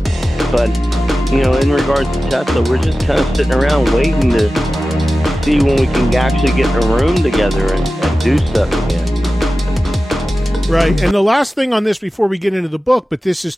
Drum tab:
CC |x---------------|----------------|----------------|----------------|
RD |--x---x---x---x-|--x---x---x---x-|--x---x---x---x-|--x---x---x---x-|
HH |x-x-x-xxx-x-x-x-|x-x-x-xxx-x-x-x-|x-x-x-xxx-x-x-x-|x-x-xxxxx-x-x-xx|
TB |-xx---x--xx---x-|-xx---x--xx---x-|-xx---x--xx---x-|-xx--xx--xx---x-|
SD |----o-----o-o--r|-o--o-------o-r-|----o-----o-o--r|-o--o-------o-r-|
T1 |----------------|----------------|----------------|----------------|
BD |o-o-------------|o-o----------o--|o-o-------------|o-o----------o--|

CC |----------------|----------------|----------------|----------------|
RD |--x---x---x---x-|--x---x---x---x-|--x---x---x---x-|--x---x---x---x-|
HH |x-x-x-xxx-x-x-x-|x-x-x-xxx-x-x-x-|x-x-x-xxx-x-x-x-|x-x-xxxxx-x-x-xx|
TB |-xx---x--xx---x-|-xx---x--xx---x-|-xx---x--xx---x-|-xx--xx--xx---x-|
SD |----o-----o-o--r|-o--o-------o-r-|----o-----o-o--r|-o--o----r--o--o|
T1 |----------------|----------------|----------------|-------------o--|
BD |o-o-------------|o-o----------o--|o-o-------------|o-o-------------|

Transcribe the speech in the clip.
but you know, in regards to Tesla, we're just kind of sitting around waiting to see when we can actually get in a room together and and do stuff again. Right. And the last thing on this before we get into the book, but this is